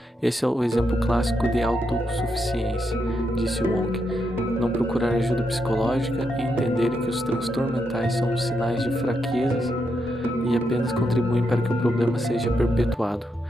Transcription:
0.72 A#3 A#4, kendang high, kendang low
0.78 A#1
0.82 C#5
0.90 B4
1.00 C#5
1.09 B4, kendang high
1.18 C#5
1.27 F5
1.36 C#5
1.44 B3 F4 F5, kendang high, kendang low
1.55 F#5
1.64 A#5
1.72 F#5
1.82 F5, kendang high
1.91 C#5
2.00 B4, kendang slap
2.09 F5
2.17 F#4 F#5, kendang slap, kendang low
2.28 C#5
2.36 F5, kendang slap
2.47 C#5
2.54 F5
2.63 B4
2.73 A#4
2.82 B4
2.91 A#3 B3 A#4, kendang low
3.00 F#4
3.09 F4
3.19 F#4
3.28 A#4, kendang slap
3.37 B4
3.46 C#5, kendang slap
3.56 A#4
3.64 F#3 F#4, kendang high, kendang low
3.74 B4
3.83 A#4
3.92 B4
4.01 A#4
4.11 F#4
4.20 A#4
4.29 F#4
4.38 A#3 B3 A#4, kendang high, kendang low
4.47 B4
4.56 C#5
4.66 B4
4.74 A#4, kendang high
4.83 C#5
4.92 B4, kendang slap
5.02 C#5
5.10 B2 F4 F5, kendang slap, kendang low
5.20 B4
5.30 C#5, kendang slap
5.39 B4
5.47 C#5
5.56 F5
5.67 C#5
5.75 F5
5.83 B3 C#4 C#5, kendang low
5.94 B4
6.03 A#4
6.12 B4
6.21 C#5, kendang slap, kendang high
6.30 F5
6.39 F#5, kendang slap
6.48 C#5
6.57 B3 B4, kendang high, kendang low
6.67 F#4
6.76 A#4
6.85 F#4
6.94 A#4, kendang high
7.03 B4
7.13 A#4
7.21 B4
7.31 A#3 B3 A#4, kendang high, kendang low
7.39 B4
7.49 C#5
7.59 B4
7.67 A#4, kendang high
7.77 C#5
7.86 B4, kendang slap
7.95 C#5
8.03 B2 F4 F5, kendang slap, kendang low
8.13 B4
8.23 C#5, kendang slap
8.32 B4
8.41 C#5
8.50 F5
8.59 C#5
8.69 F5
8.77 B3 C#4 C#5, kendang low
8.87 B4
8.95 A#4
9.05 B4
9.14 C#5, kendang slap
9.24 F5
9.32 F#5, kendang slap
9.42 C#5
9.50 B3 B4, kendang high, kendang low
9.59 F#4
9.69 A#4, kendang slap
9.78 F#4
9.87 A#4, kendang slap
9.97 B4
10.07 A#4
10.15 B4
10.24 A#3 B3 A#4, kendang slap, kendang high, kendang low
10.34 F#4
10.43 F4
10.51 F#4
10.61 A#4, kendang slap, kendang high
10.71 B4
10.79 C#5, kendang slap
10.89 A#4
10.97 A#2 F#3 F#4, kendang slap, kendang low
11.07 B4
11.15 A#4, kendang slap
11.25 B4
11.34 A#4, kendang slap
11.43 F#4
11.52 B4
11.62 A#4
11.70 B3 B4, kendang low
11.80 A#4
11.88 F#4
11.98 A#4
12.07 B4, kendang slap, kendang high
12.17 C#5
12.25 F5, kendang slap
12.35 B4
12.43 A#3 A#4, kendang high, kendang low
12.49 A#1 C#5
12.62 B4
12.71 C#5
12.79 B4, kendang high
12.89 C#5

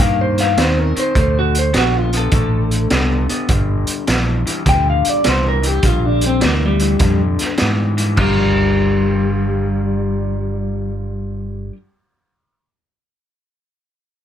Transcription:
0.00 G2 D#3 A#3 F5
0.21 C5
0.38 F5, snare, closed hi-hat
0.57 D#2 D#3 C4 C5, snare, closed hi-hat
0.79 A#4
0.96 D#3 C4 C5, closed hi-hat
1.15 D2 D3 A3, kick, closed hi-hat
1.19 C5
1.39 F#4
1.55 closed hi-hat
1.59 C5
1.73 A#1 D3 B3, snare, closed hi-hat
1.77 F#4
1.97 F4
2.12 D3 B3, closed hi-hat
2.17 A4
2.31 A1 D3 A3, kick, closed hi-hat
2.71 closed hi-hat
2.90 C2 D3 B3, snare, closed hi-hat
3.29 D3 B3, closed hi-hat
3.48 G1 G2 D3, kick, closed hi-hat
3.87 muted fingered electric bass stroke, closed hi-hat
4.07 A#1 G2 E3, snare, closed hi-hat
4.46 G2 E3, closed hi-hat
4.66 D2 G2 D3 G5, kick, snare, closed hi-hat
4.90 F5
5.05 muted fingered electric bass stroke, closed hi-hat
5.09 D5
5.24 C2 G2 E3, snare, closed hi-hat
5.29 C5
5.48 A#4
5.62 G2 E3, closed hi-hat
5.67 G4
5.82 A#1 G2 D3 F4, kick, closed hi-hat
6.06 D4
6.21 closed hi-hat
6.26 C4
6.41 D2 G2 E3, snare, closed hi-hat
6.46 A#3
6.66 G3
6.79 G2 E3, closed hi-hat
6.99 F2 G2 D3, kick, snare, closed hi-hat
7.39 muted fingered electric bass stroke, snare, closed hi-hat
7.57 G2 E3, snare, closed hi-hat
7.62 G#2
7.97 G2 E3, closed hi-hat
8.16 G1 G3 D4 F4, kick, floor tom, crash
8.21 G3 A#4

